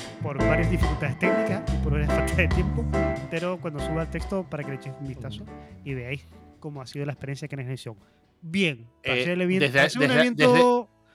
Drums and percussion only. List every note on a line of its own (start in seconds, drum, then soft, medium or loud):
0.40 closed hi-hat medium
0.63 closed hi-hat soft
0.81 kick loud
0.81 cross-stick loud
0.81 closed hi-hat loud
1.24 open hi-hat soft
1.46 closed hi-hat medium
1.67 closed hi-hat medium
2.10 closed hi-hat medium
2.31 closed hi-hat medium
2.51 kick loud
2.51 cross-stick loud
2.51 closed hi-hat loud
2.93 closed hi-hat medium
3.16 closed hi-hat medium
3.36 closed hi-hat medium
3.78 closed hi-hat medium
4.01 closed hi-hat soft
4.19 kick loud
4.19 cross-stick loud
4.19 closed hi-hat loud
4.62 closed hi-hat medium
4.84 closed hi-hat medium
5.05 closed hi-hat medium
5.47 closed hi-hat medium
5.68 closed hi-hat medium
5.89 kick loud
5.89 cross-stick loud
5.89 closed hi-hat loud
6.31 closed hi-hat medium
6.53 closed hi-hat soft
6.74 snare medium
6.96 snare soft
7.15 snare medium
7.38 snare medium
7.57 kick loud
7.57 mid tom medium
7.79 mid tom medium
8.00 snare loud
8.23 snare medium